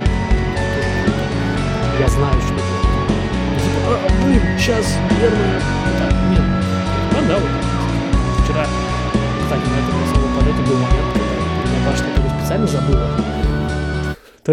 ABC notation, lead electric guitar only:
X:1
M:4/4
L:1/16
Q:1/4=119
K:F#phr
V:1 name="Lead electric guitar"
b4 a4 f4 e3 d | c4 c4 z8 | ^a6 a2 f2 f6 | e12- e2 z2 |
c8 d4 d2 c2- | c12 f4 | e8 f8 |]